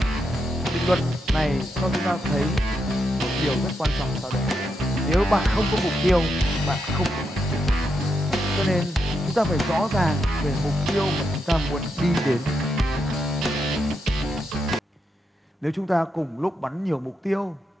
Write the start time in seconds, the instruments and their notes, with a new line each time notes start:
0.01 picked electric bass D2, distorted electric guitar D3 A3, kick, open hi-hat
0.16 picked electric bass E1, distorted electric guitar E2 B2
0.33 picked electric bass E1, distorted electric guitar E2 B2, open hi-hat
0.64 picked electric bass E1, distorted electric guitar E2 B2 E3, snare, open hi-hat
0.96 picked electric bass E1, distorted electric guitar E2 B2, open hi-hat
1.12 muted picked electric bass stroke, muted overdriven electric guitar stroke, muted distorted electric guitar stroke
1.29 picked electric bass C2, distorted electric guitar C3 G3, kick, open hi-hat
1.44 picked electric bass C2, distorted electric guitar C3 G3
1.60 muted picked electric bass stroke, muted overdriven electric guitar stroke, muted distorted electric guitar stroke, open hi-hat
1.76 picked electric bass C2, distorted electric guitar C3 G3
1.92 picked electric bass G2, distorted electric guitar G3 D4, snare, open hi-hat
2.09 muted picked electric bass stroke, muted distorted electric guitar stroke, muted overdriven electric guitar stroke
2.24 picked electric bass C2, distorted electric guitar C3 G3, open hi-hat
2.39 picked electric bass C2, distorted electric guitar C3 G3
2.57 picked electric bass A2, distorted electric guitar A3 E4, kick, open hi-hat
2.71 picked electric bass C2, distorted electric guitar C3 G3
2.88 picked electric bass C2, distorted electric guitar C3 G3, open hi-hat
3.20 picked electric bass C2, distorted electric guitar C3 G3 C4, snare, open hi-hat
3.52 picked electric bass C2, distorted electric guitar C3 G3, open hi-hat
3.69 muted picked electric bass stroke, muted distorted electric guitar stroke, muted overdriven electric guitar stroke
3.85 picked electric bass C2, distorted electric guitar C3 G3, kick, open hi-hat
4.01 picked electric bass C2, distorted electric guitar C3 G3
4.16 muted overdriven electric guitar stroke, muted picked electric bass stroke, muted distorted electric guitar stroke, open hi-hat
4.33 picked electric bass C2, distorted electric guitar C3 G3
4.48 picked electric bass G2, distorted electric guitar G3 D4, snare, open hi-hat
4.64 muted picked electric bass stroke, muted overdriven electric guitar stroke, muted distorted electric guitar stroke
4.79 picked electric bass C2, distorted electric guitar C3 G3, open hi-hat
4.96 picked electric bass C2, distorted electric guitar C3 G3
5.12 picked electric bass G2, distorted electric guitar G3 D4 G4, kick, open hi-hat
5.45 picked electric bass A2, distorted electric guitar A3 E4, kick, open hi-hat
5.61 picked electric bass C2, distorted electric guitar C3 G3
5.76 picked electric bass D2, distorted electric guitar D3 A3 D4, snare, open hi-hat
6.08 picked electric bass E2, distorted electric guitar E3 B3 E4, kick, open hi-hat
6.41 picked electric bass G1, distorted electric guitar G2 D3, kick, crash
6.56 picked electric bass G1, distorted electric guitar G2 D3
6.73 muted picked electric bass stroke, muted distorted electric guitar stroke, muted overdriven electric guitar stroke, open hi-hat
6.88 picked electric bass G1, distorted electric guitar G2 D3
7.05 picked electric bass D2, distorted electric guitar D3 A3, snare, open hi-hat
7.21 muted picked electric bass stroke, muted distorted electric guitar stroke, muted overdriven electric guitar stroke
7.36 picked electric bass G1, distorted electric guitar G2 D3, open hi-hat
7.51 picked electric bass G1, distorted electric guitar G2 D3
7.68 picked electric bass E2, distorted electric guitar E3 B3, kick, open hi-hat
7.83 picked electric bass G1, distorted electric guitar G2 D3
7.99 picked electric bass G1, distorted electric guitar G2 D3, open hi-hat
8.31 picked electric bass G1, distorted electric guitar G2 D3 G3, snare, open hi-hat
8.63 picked electric bass G1, distorted electric guitar G2 D3, open hi-hat
8.80 muted picked electric bass stroke, muted distorted electric guitar stroke, muted overdriven electric guitar stroke
8.96 picked electric bass G1, distorted electric guitar G2 D3, kick
9.12 picked electric bass G1, distorted electric guitar G2 D3
9.28 muted distorted electric guitar stroke, muted picked electric bass stroke, muted overdriven electric guitar stroke, open hi-hat
9.44 picked electric bass G1, distorted electric guitar G2 D3
9.59 picked electric bass D2, distorted electric guitar D3, snare, open hi-hat
9.63 distorted electric guitar A3
9.76 muted picked electric bass stroke, muted overdriven electric guitar stroke, muted distorted electric guitar stroke
9.91 picked electric bass G1, distorted electric guitar G2 D3, open hi-hat
10.07 picked electric bass G1, distorted electric guitar G2 D3
10.23 picked electric bass E2, distorted electric guitar E3 B3, kick, open hi-hat
10.39 picked electric bass G1, distorted electric guitar G2 D3
10.55 picked electric bass G1, distorted electric guitar G2 D3, open hi-hat
10.87 picked electric bass G1, distorted electric guitar G2 D3 G3, snare, open hi-hat
11.18 picked electric bass G1, distorted electric guitar G2 D3, open hi-hat
11.34 muted picked electric bass stroke, muted overdriven electric guitar stroke, muted distorted electric guitar stroke
11.51 picked electric bass D2, distorted electric guitar D3 A3, kick, open hi-hat
11.66 picked electric bass D2
11.70 distorted electric guitar D3 A3
11.82 muted picked electric bass stroke, muted overdriven electric guitar stroke, muted distorted electric guitar stroke, open hi-hat
11.98 picked electric bass D2, distorted electric guitar D3
12.02 distorted electric guitar A3
12.13 picked electric bass A2, distorted electric guitar A3, open hi-hat
12.17 distorted electric guitar E4, snare
12.29 muted picked electric bass stroke, muted overdriven electric guitar stroke
12.33 muted distorted electric guitar stroke
12.46 picked electric bass D2, distorted electric guitar D3 A3, open hi-hat
12.63 picked electric bass D2, distorted electric guitar D3 A3
12.79 picked electric bass C3, distorted electric guitar C4 G4, kick, open hi-hat
12.95 picked electric bass D2, distorted electric guitar D3 A3
13.12 picked electric bass D2, distorted electric guitar D3 A3, open hi-hat
13.44 picked electric bass D2, distorted electric guitar D3 A3 D4, snare, open hi-hat
13.75 picked electric bass D2, distorted electric guitar D3 A3, open hi-hat
13.91 muted overdriven electric guitar stroke, muted distorted electric guitar stroke, muted picked electric bass stroke
14.07 picked electric bass D2, distorted electric guitar D3 A3, kick, open hi-hat
14.24 picked electric bass D2, distorted electric guitar D3 A3
14.38 muted overdriven electric guitar stroke, muted picked electric bass stroke, muted distorted electric guitar stroke, open hi-hat
14.54 picked electric bass D2, distorted electric guitar D3 A3
14.71 picked electric bass A2, distorted electric guitar A3 E4, snare, open hi-hat